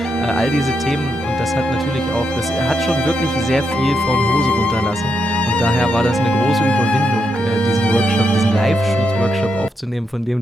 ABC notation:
X:1
M:4/4
L:1/8
Q:1/4=50
K:Cphr
V:1 name="Violin"
g2 a g3 c'2 | b2 a2 g2 =e2 |]
V:2 name="Violin"
G2 c2 =e c G2 | A B c A B =d c B |]
V:3 name="Viola"
B,2 C2 C2 G,2 | A, C3 B, =A, G,2 |]
V:4 name="Cello" clef=bass
=E,,8 | F,,2 A,,2 G,,4 |]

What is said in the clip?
Äh, all diese Themen. Und das hat natürlich auch, das hat schon wirklich sehr viel von Hose runterlassen. Und daher war das eine große Überwindung, äh, diesen Workshop, diesen Live-Shoots-Workshop aufzunehmen, von dem